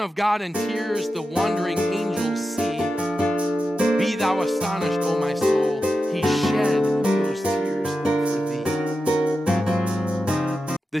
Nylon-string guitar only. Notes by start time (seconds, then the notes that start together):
0.54 A#3 D4 F4 A4
1.35 F3 D4 F4 A4
1.77 D4 F4 A4
2.17 A#3
2.58 D4 F4 A4
2.79 D4 F4 A4
2.98 F3
3.19 D4 F4 A4
3.79 A#3 D4 A4 C5
4.20 D4 A4 C5
4.61 F3
4.81 D4 A4 C5
5.41 A3 D#4 G4 C5
5.82 D#4 G4 C5
6.22 D3 A3 C4 F#4
6.43 A3 C4 F#4
7.04 G3 D4 F4 A#4
7.44 D4 F4 A#4
7.85 D3
8.05 D4 F4 A#4
8.65 D#3 C#4 F#4 A#4
9.06 C#4 F#4 A#4
9.46 G#2 F#3 C4 F4
9.66 F#3 C4 F4
10.27 C#3 F3 C4 D#4
10.68 F3 C4 D#4